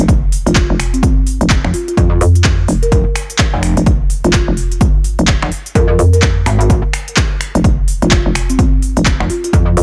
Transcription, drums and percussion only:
0.08 kick, closed hi-hat
0.32 open hi-hat
0.47 closed hi-hat
0.55 kick, clap, closed hi-hat
0.80 finger snap, open hi-hat
0.94 closed hi-hat
1.03 kick, closed hi-hat
1.27 open hi-hat
1.41 closed hi-hat
1.50 kick, clap, closed hi-hat
1.65 finger snap
1.74 open hi-hat
1.88 closed hi-hat
1.97 kick, closed hi-hat
2.21 open hi-hat
2.35 closed hi-hat
2.44 kick, clap, closed hi-hat
2.68 open hi-hat
2.83 closed hi-hat
2.92 kick, closed hi-hat
3.16 finger snap, open hi-hat
3.30 closed hi-hat
3.38 kick, clap, closed hi-hat
3.63 finger snap, open hi-hat
3.77 closed hi-hat
3.86 kick, closed hi-hat
4.10 open hi-hat
4.24 closed hi-hat
4.33 kick, clap, closed hi-hat
4.57 open hi-hat
4.72 closed hi-hat
4.81 kick, closed hi-hat
5.04 open hi-hat
5.19 closed hi-hat
5.27 kick, clap, closed hi-hat
5.42 finger snap
5.52 open hi-hat
5.66 closed hi-hat
5.75 kick, closed hi-hat
5.99 open hi-hat
6.13 closed hi-hat
6.22 kick, clap, closed hi-hat
6.46 finger snap, open hi-hat
6.61 closed hi-hat
6.70 kick, closed hi-hat
6.93 finger snap, open hi-hat
7.08 closed hi-hat
7.17 kick, clap, closed hi-hat
7.41 finger snap, open hi-hat
7.55 closed hi-hat
7.64 kick, closed hi-hat
7.88 open hi-hat
8.02 closed hi-hat
8.11 kick, clap, closed hi-hat
8.35 finger snap, open hi-hat
8.50 closed hi-hat
8.59 kick, closed hi-hat
8.82 open hi-hat
8.97 closed hi-hat
9.06 kick, clap, closed hi-hat
9.21 finger snap
9.30 open hi-hat
9.44 closed hi-hat
9.53 kick, closed hi-hat
9.77 open hi-hat

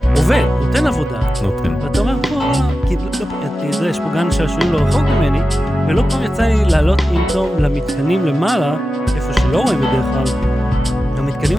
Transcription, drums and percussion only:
0.16 shaker
0.76 shaker
1.22 kick
1.35 shaker
1.94 kick, shaker
2.24 cross-stick
2.54 shaker
2.83 kick
3.13 shaker
3.72 shaker
4.32 kick, shaker
4.61 cross-stick
4.91 shaker
5.51 shaker
5.97 kick
6.10 shaker
6.69 kick, shaker
6.99 cross-stick
7.29 shaker
7.59 kick
7.89 shaker
8.48 shaker
9.07 kick, shaker
9.37 cross-stick
9.67 shaker
10.26 shaker
10.72 kick
10.85 shaker
11.02 kick
11.45 kick, shaker

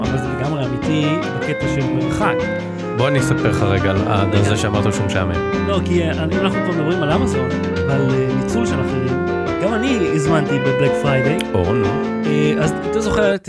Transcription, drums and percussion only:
0.04 kick, cross-stick, snare
0.24 snare
0.43 snare
0.62 kick, snare
0.82 kick, cross-stick, snare
1.02 snare
1.22 cross-stick, snare
1.41 kick, snare
1.60 kick, snare
1.80 cross-stick, snare
2.00 snare
2.20 kick, snare
2.39 kick, cross-stick, snare
2.59 snare
2.78 snare
2.98 kick, snare
3.17 kick, cross-stick, snare
3.37 snare
3.56 snare
3.76 kick, snare
3.96 kick, cross-stick, snare
4.16 snare
4.35 cross-stick, snare
4.54 kick, snare
4.73 kick, snare
4.93 cross-stick, snare
5.13 snare
5.33 kick, snare
5.53 kick, cross-stick, snare
5.72 snare
5.92 snare
6.12 kick, snare
6.32 kick, cross-stick, snare
6.51 snare
6.71 snare
6.90 kick, snare
7.10 kick, cross-stick, snare
7.30 snare
7.50 snare
7.63 mid tom
7.76 floor tom
7.89 kick, snare
8.09 cross-stick, snare
8.28 snare
8.48 kick, snare
8.67 kick, cross-stick, snare
8.87 snare
9.07 snare
9.26 kick, snare
9.46 kick, cross-stick, snare
9.66 snare
9.86 snare
10.06 kick, snare
10.25 kick, cross-stick, snare
10.45 snare
10.65 cross-stick, snare
10.84 kick, snare
11.04 kick, snare
11.24 cross-stick, snare
11.44 snare
11.63 kick, snare
11.83 kick, cross-stick, snare
12.03 snare
12.23 snare
12.42 kick, snare
12.62 kick, cross-stick, snare
12.82 snare
13.01 snare
13.21 kick, snare

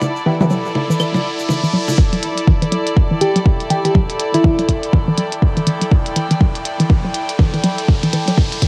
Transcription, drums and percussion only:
0.01 low bongo, shaker
0.16 shaker
0.41 mid tom, low bongo, shaker
0.50 shaker
0.65 shaker
0.75 low bongo
0.91 shaker
1.00 claves, shaker
1.14 low bongo, shaker
1.39 shaker
1.49 low bongo, shaker
1.64 shaker
1.88 low bongo, shaker
1.98 kick
2.13 closed hi-hat
2.23 closed hi-hat
2.38 closed hi-hat
2.47 kick
2.62 closed hi-hat
2.72 closed hi-hat
2.87 closed hi-hat
2.97 kick
3.21 closed hi-hat
3.36 closed hi-hat
3.46 kick
3.60 closed hi-hat
3.70 closed hi-hat
3.85 closed hi-hat
3.95 kick
4.10 closed hi-hat
4.19 closed hi-hat
4.34 closed hi-hat
4.44 kick
4.59 closed hi-hat
4.69 kick, closed hi-hat
4.83 closed hi-hat
4.93 kick
5.18 closed hi-hat
5.32 closed hi-hat
5.42 kick
5.57 closed hi-hat
5.67 closed hi-hat
5.82 closed hi-hat
5.92 kick
6.06 closed hi-hat
6.16 closed hi-hat
6.31 closed hi-hat
6.41 kick
6.55 closed hi-hat
6.65 closed hi-hat
6.80 closed hi-hat
6.90 kick
7.14 closed hi-hat
7.29 closed hi-hat
7.39 kick
7.54 closed hi-hat
7.64 closed hi-hat
7.78 closed hi-hat
7.88 kick
8.03 closed hi-hat
8.13 closed hi-hat
8.28 closed hi-hat
8.37 kick
8.52 closed hi-hat
8.62 kick, closed hi-hat

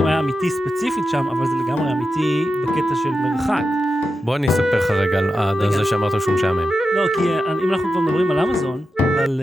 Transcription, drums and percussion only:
1.77 frame drum
2.68 frame drum
3.57 frame drum
4.03 frame drum
4.48 frame drum
6.28 frame drum
7.18 frame drum
8.09 frame drum
8.54 frame drum
8.99 frame drum, darbuka dum

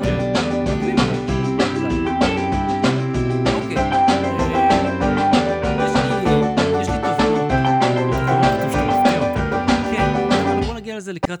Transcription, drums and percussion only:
0.04 kick, closed hi-hat
0.19 closed hi-hat
0.35 snare, closed hi-hat
0.50 closed hi-hat
0.66 kick, snare, closed hi-hat
0.82 closed hi-hat
0.97 kick, snare, closed hi-hat
1.13 snare, closed hi-hat
1.28 kick, closed hi-hat
1.43 closed hi-hat
1.59 snare, closed hi-hat
1.75 closed hi-hat
1.90 kick, closed hi-hat
2.06 closed hi-hat
2.21 kick, snare, closed hi-hat
2.37 snare, closed hi-hat
2.52 kick, closed hi-hat
2.68 snare, closed hi-hat
2.84 snare, closed hi-hat
2.99 closed hi-hat
3.14 kick, closed hi-hat
3.30 closed hi-hat
3.46 kick, snare, closed hi-hat
3.61 closed hi-hat
3.76 kick, closed hi-hat
3.92 snare, closed hi-hat
4.08 snare, closed hi-hat
4.23 closed hi-hat
4.39 kick, closed hi-hat
4.54 closed hi-hat
4.70 kick, snare, closed hi-hat
4.86 closed hi-hat
5.01 kick, closed hi-hat
5.17 snare, closed hi-hat
5.33 snare, closed hi-hat
5.48 closed hi-hat
5.63 kick, snare, closed hi-hat
5.79 closed hi-hat
5.95 kick, snare, closed hi-hat
6.10 snare, closed hi-hat
6.26 kick, closed hi-hat
6.42 closed hi-hat
6.57 snare, closed hi-hat
6.73 closed hi-hat
6.88 kick, closed hi-hat
7.03 snare, closed hi-hat
7.19 kick, snare, closed hi-hat
7.35 closed hi-hat
7.50 kick, closed hi-hat
7.66 closed hi-hat
7.81 snare, closed hi-hat
7.97 closed hi-hat
8.12 kick, closed hi-hat
8.27 closed hi-hat
8.43 kick, snare, closed hi-hat
8.58 closed hi-hat
8.74 kick, closed hi-hat
8.90 snare, closed hi-hat
9.05 snare, closed hi-hat
9.21 closed hi-hat
9.36 kick, closed hi-hat
9.51 closed hi-hat
9.68 kick, snare, closed hi-hat
9.83 closed hi-hat
9.99 kick, closed hi-hat
10.15 closed hi-hat
10.30 snare, closed hi-hat
10.46 closed hi-hat
10.61 kick, crash

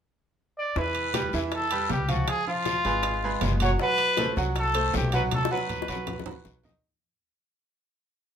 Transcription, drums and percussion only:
0.76 high bongo, high conga, long guiro
0.95 high conga, high timbale
1.14 high bongo, high conga, high timbale, low timbale, short guiro
1.33 high bongo, high conga, short guiro
1.52 high bongo, high conga, high timbale, long guiro
1.71 high bongo, high conga, high timbale
1.90 high bongo, low bongo, high conga, low timbale, short guiro
2.09 high bongo, high conga, high timbale, short guiro
2.28 high bongo, high conga, high timbale, long guiro
2.47 high conga
2.65 high bongo, high conga, high timbale, low timbale, short guiro
2.85 high bongo, high conga, high timbale, short guiro
3.03 high bongo, high conga, high timbale, long guiro
3.23 high bongo, high conga
3.41 high bongo, low bongo, high conga, high timbale, low timbale, short guiro
3.60 high bongo, high conga, high timbale, short guiro
3.79 high bongo, high conga, long guiro
3.98 high conga, high timbale
4.17 high bongo, high conga, high timbale, low timbale, short guiro
4.36 high bongo, high conga, short guiro
4.56 high bongo, high conga, high timbale, long guiro
4.75 high bongo, high conga, high timbale
4.94 high bongo, low bongo, high conga, low timbale, short guiro
5.12 high bongo, high conga, high timbale, short guiro
5.31 high bongo, high conga, high timbale, long guiro
5.45 high bongo
5.57 high bongo
5.69 low conga, high timbale, low timbale, short guiro
5.82 high bongo
5.88 high timbale, short guiro
5.95 low bongo
6.07 low bongo, low conga, high timbale, long guiro
6.19 low bongo
6.26 low conga, high timbale
6.32 low bongo
6.45 low bongo, short guiro
6.63 low conga, low timbale, short guiro
6.69 low bongo

